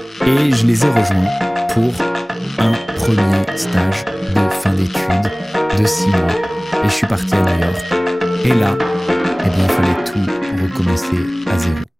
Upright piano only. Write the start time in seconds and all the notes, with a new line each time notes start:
0.20 C4 F4 A4
0.80 C#4 F4 A#4
1.40 C#4 F4 A#4
1.99 C#4 F4 A#4
2.58 C#4 F4 A#4
3.17 C#4 F#4 A#4
3.77 C#4 F#4 A#4
4.35 C#4 F#4 A#4
4.94 C#4 F#4 A#4
5.54 D#4 F#4 A#4
6.13 D#4 F#4 A#4
6.73 D#4 F#4 A#4
7.32 D#4 F#4 A#4
7.91 C4 F4 A4
8.50 C4 F4 A4
9.08 C4 F4 A4
9.24 F5
9.39 D#5
9.69 C4 F4 A4 F5
9.83 A5
10.27 C#4 F4 A#4
10.86 C#4 F4 A#4
11.46 C#4 F4 A#4